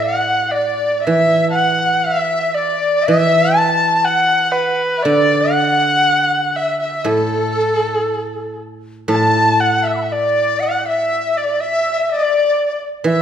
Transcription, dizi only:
0.08 0.58 F#5 medium
0.56 1.07 D5 medium
1.05 1.49 E5 medium
1.50 1.58 A5 soft
1.56 2.07 F#5 medium
2.06 2.56 E5 medium
2.55 3.08 D5 medium
3.06 3.56 E5 medium
3.55 4.09 A5 loud
4.08 4.80 F#5 medium
4.97 5.07 E5 medium
5.05 5.57 D5 medium
5.56 6.31 F#5 medium
6.56 6.79 E5 medium
6.81 7.07 E5 medium
7.06 8.58 A4 medium
9.09 9.62 A5 medium
9.60 9.85 F#5 medium
9.83 9.89 E5 medium
9.90 9.94 E6 soft
9.94 10.01 B5 soft
9.94 9.96 D6 soft
10.02 10.08 F#5 soft
10.02 10.04 A5 soft
10.09 10.61 D5 medium
10.09 10.13 E5 soft
10.60 10.87 F#5 medium
10.86 11.39 E5 medium
11.37 11.62 D5 medium
11.61 12.05 E5 medium
12.05 12.13 E5 medium
12.12 12.84 D5 medium
13.08 13.21 E5 medium

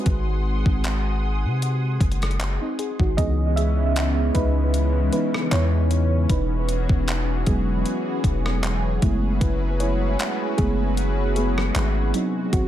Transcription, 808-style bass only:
0.06 0.64 G#1 loud
0.66 1.46 G#1 loud
1.45 1.98 C3 medium
2.01 2.59 F#1 loud
3.00 3.17 G#1 loud
3.18 4.31 C#2 loud
4.35 5.10 C#2 loud
5.52 6.27 E2 loud
6.30 6.87 E1 loud
6.90 7.44 E1 loud
7.47 7.84 E1 loud
8.24 8.99 E1 loud
9.03 9.40 F#1 loud
9.42 10.16 F#1 loud
10.59 11.71 F#1 loud
11.76 12.13 G#1 loud
12.53 12.68 G#1 loud

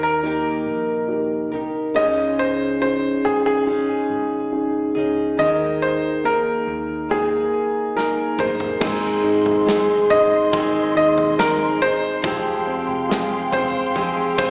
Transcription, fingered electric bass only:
0.00 0.63 D#2 medium
0.66 1.48 A#1 medium
1.52 1.92 C2 medium
1.96 3.20 C#2 medium
3.24 3.85 G#1 medium
4.10 4.92 G#1 medium
4.96 5.36 C#2 medium
5.39 6.63 D#2 medium
6.67 7.53 D#2 medium
7.53 8.35 A#1 medium
8.39 8.78 G1 medium
8.82 9.42 G#1 medium
9.46 10.06 G#1 medium
10.10 10.92 G#1 medium
10.96 12.21 D#2 medium
12.24 12.85 F1 loud
12.88 13.49 F1 medium
13.53 14.34 F1 medium
14.39 14.50 C2 medium

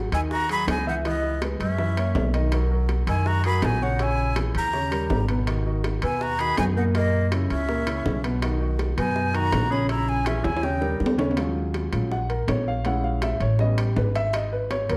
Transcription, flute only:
0.14 0.20 G#5 loud
0.32 0.49 A#5 loud
0.52 0.68 B5 loud
0.70 0.86 G#5 loud
0.89 0.95 F#5 medium
1.07 1.41 D#5 medium
1.62 2.31 E5 medium
3.08 3.29 G#5 medium
3.27 3.45 A#5 loud
3.46 3.66 B5 loud
3.64 3.84 G#5 loud
3.83 4.04 F#5 medium
4.03 4.38 G#5 loud
4.58 5.26 A#5 loud
6.04 6.24 G#5 medium
6.23 6.42 A#5 loud
6.41 6.58 B5 loud
6.58 6.64 G#5 loud
6.77 6.83 F#5 medium
6.96 7.30 D#5 medium
7.52 8.21 E5 medium
8.98 9.37 G#5 medium
9.35 9.73 A#5 loud
9.72 9.90 B5 medium
9.90 10.10 A#5 loud
10.09 10.29 G#5 medium
10.27 10.46 E5 medium
10.45 10.65 G#5 medium
10.64 11.01 G5 medium

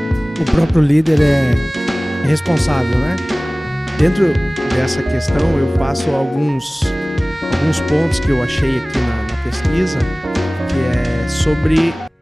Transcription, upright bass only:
0.00 0.44 A1 loud
0.47 1.02 F#1 medium
1.05 muted upright bass stroke medium
1.17 1.73 D#2 loud
1.76 muted upright bass stroke soft
1.87 2.55 F#2 medium
2.59 3.26 F2 loud
3.29 3.66 D#2 medium
3.65 3.98 C#2 medium
3.99 4.55 D#2 loud
4.59 muted upright bass stroke soft
4.71 5.04 F2 medium
5.06 5.39 D#2 medium
5.42 6.08 F2 loud
6.82 7.37 D#2 medium
7.41 muted upright bass stroke soft
7.53 8.25 F2 loud
8.25 8.91 D#2 medium
8.96 9.28 C#2 medium
9.30 9.63 C#2 medium
9.65 10.20 D#2 loud
10.24 muted upright bass stroke soft
10.36 10.69 F#2 medium
10.71 11.04 F2 medium
11.07 11.73 C#2 loud
11.77 12.08 F#2 medium

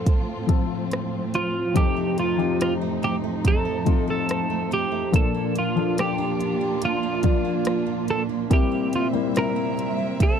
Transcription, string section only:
0.00 5.09 A2 medium
0.00 8.47 F3 medium
0.00 5.09 C4 medium
0.00 1.72 F4 medium
1.74 5.09 D#4 medium
5.12 10.40 A#2 medium
5.12 8.47 D4 medium
5.12 8.47 F4 medium
8.52 10.40 G3 medium
8.52 10.40 C4 medium
8.52 10.40 E5 medium

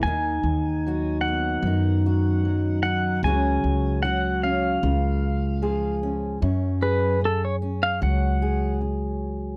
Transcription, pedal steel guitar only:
0.03 1.21 G#5 medium
1.21 2.82 F#5 medium
2.83 3.24 F#5 medium
3.24 4.02 G#5 medium
4.03 4.44 F#5 medium
4.43 5.99 F5 medium
6.83 7.20 B4 medium
7.25 7.44 A4 medium
7.45 7.55 C#5 medium
7.83 8.01 F5 medium
8.03 8.78 F#5 medium

